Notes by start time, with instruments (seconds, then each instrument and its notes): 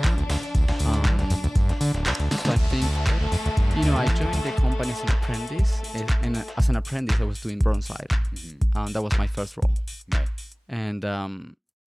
Already playing: string section D4
0.04 acid bass F3, kick, snare, clap, closed hi-hat, tambourine, shaker
0.18 acid bass D2, closed hi-hat, tambourine
0.30 acid bass D2, snare, open hi-hat, tambourine
0.43 closed hi-hat, tambourine
0.55 acid bass D2, kick, closed hi-hat, tambourine, shaker
0.68 acid bass D2, snare, closed hi-hat, open hi-hat, tambourine
0.79 acid bass D2, open hi-hat, tambourine, shaker
0.93 closed hi-hat, tambourine
1.05 acid bass F3, kick, snare, clap, closed hi-hat, tambourine, shaker
1.19 acid bass D2, snare, closed hi-hat, tambourine
1.30 acid bass F2, open hi-hat, tambourine, shaker
1.44 acid bass D2, closed hi-hat, tambourine
1.56 acid bass G2, kick, closed hi-hat, tambourine, shaker
1.69 acid bass D2, snare, closed hi-hat, tambourine
1.81 acid bass D3, open hi-hat, tambourine, shaker
1.94 acid bass D1, snare, closed hi-hat, tambourine
2.06 acid bass D2, snare, clap, closed hi-hat, open hi-hat, tambourine
2.20 acid bass D2, closed hi-hat, tambourine
2.31 acid bass D3, snare, open hi-hat, tambourine, shaker
2.38 snare, shaker
2.45 acid bass D3, snare, closed hi-hat, tambourine, shaker
2.51 snare, shaker
2.56 acid bass D2, string section A3 A4, kick, closed hi-hat, tambourine, crash, downlifter, shaker
2.70 acid bass D2, closed hi-hat, tambourine
2.82 acid bass D2, open hi-hat, tambourine, shaker
2.95 snare, closed hi-hat, tambourine
3.07 acid bass F3, kick, snare, clap, closed hi-hat, tambourine, shaker
3.21 acid bass D2, snare, tambourine
3.32 acid bass F2, open hi-hat, tambourine, shaker
3.46 acid bass D2, closed hi-hat, tambourine
3.57 acid bass G2, kick, closed hi-hat, tambourine, shaker
3.71 acid bass D2, snare, closed hi-hat, tambourine
3.82 acid bass D2, open hi-hat, tambourine, shaker
3.96 acid bass D3, closed hi-hat, tambourine
4.08 acid bass F3, kick, snare, clap, closed hi-hat, tambourine, shaker
4.21 acid bass D2, closed hi-hat, tambourine
4.33 acid bass D2, open hi-hat, tambourine, shaker
4.46 snare, closed hi-hat, tambourine
4.58 kick, closed hi-hat, shaker
4.72 closed hi-hat
4.83 open hi-hat, shaker
4.97 closed hi-hat
5.09 kick, snare, clap, closed hi-hat, shaker
5.22 snare
5.34 open hi-hat, shaker
5.47 closed hi-hat
5.59 kick, closed hi-hat, shaker
5.73 closed hi-hat
5.84 open hi-hat, shaker
5.98 closed hi-hat, shaker
6.09 kick, clap, closed hi-hat
6.23 closed hi-hat, shaker
6.35 open hi-hat, shaker
6.48 snare, closed hi-hat
6.60 kick, closed hi-hat
6.73 closed hi-hat
6.85 open hi-hat
6.99 closed hi-hat
7.10 kick, clap, closed hi-hat
7.35 open hi-hat
7.49 closed hi-hat
7.61 kick, closed hi-hat
7.74 closed hi-hat
7.86 open hi-hat
7.99 closed hi-hat
8.11 kick, clap, closed hi-hat
8.25 closed hi-hat
8.36 open hi-hat
8.50 closed hi-hat
8.61 kick, closed hi-hat
8.75 closed hi-hat
8.87 open hi-hat
9.00 closed hi-hat
9.12 kick, clap, closed hi-hat
9.37 open hi-hat
9.51 closed hi-hat
9.62 kick, closed hi-hat
9.76 closed hi-hat
9.88 open hi-hat
10.01 closed hi-hat
10.13 kick, clap, closed hi-hat
10.26 closed hi-hat
10.38 open hi-hat
10.52 closed hi-hat